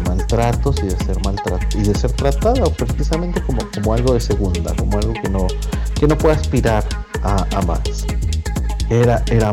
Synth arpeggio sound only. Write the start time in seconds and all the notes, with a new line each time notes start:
0.19 G#4
0.43 G#3
0.77 G#4
1.00 G#3
1.37 G#4
1.61 G#3
1.95 G#4
2.18 G#3
2.55 G#4
2.79 G#3
3.13 G#3
3.37 A#3
3.60 G#3
3.73 F#3
3.97 G#3
4.31 G#4
4.55 G#3
4.91 G#4
5.15 G#3
5.49 G#4
5.73 G#3
6.10 G#4
6.33 G#3
6.67 G#4
6.91 G#3
7.28 G#4
7.51 G#3
7.85 G#4
8.09 G#3
8.46 G#4
8.69 G#3
9.03 G#4
9.27 G#3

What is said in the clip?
maltratos y de ser maltrat y de ser tratada precisamente como, como algo de segunda, como algo que no, que no puede aspirar a, más. Era, era